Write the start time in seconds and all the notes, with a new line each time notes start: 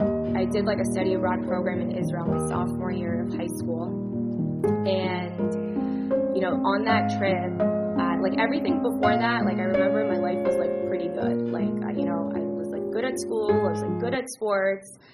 0.00 D#2 D#5
0.27 A#2
0.50 G3
0.76 A#2
1.00 D#4
1.11 C#5
1.24 A#2
1.48 G3 C5
1.74 A#2
2.01 D#3
2.25 D#2 A#4 D#5
2.30 G5 D#6
2.54 A#2
2.80 G3
3.08 A#2
3.34 D#4
3.59 A#2
3.86 G3
4.12 A#2
4.38 D#3
4.64 G#2 G#4
5.03 F3
5.38 G#3 A#4
5.76 C4
6.11 C#4 C5
6.51 C4
6.89 G#2 F5
7.27 F3
7.60 G#3 D#5
7.96 C4
8.32 C#4
8.68 C4
9.03 A#2 F5
9.40 G#3
9.74 C#4 C#5
10.10 F4
10.45 G4 C5
10.82 F4
11.20 A#2 A#4
11.59 G#3
11.97 C#4
12.35 F4
12.73 G4
13.12 F4
13.49 G#2 G#4
13.87 F3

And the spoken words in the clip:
I did like a study abroad program in Israel my sophomore year of high school, and you know, on that trip, uh, like everything before that, like I remember my life was like pretty good. Like I, you know, I was like good at school. I was like good at sports,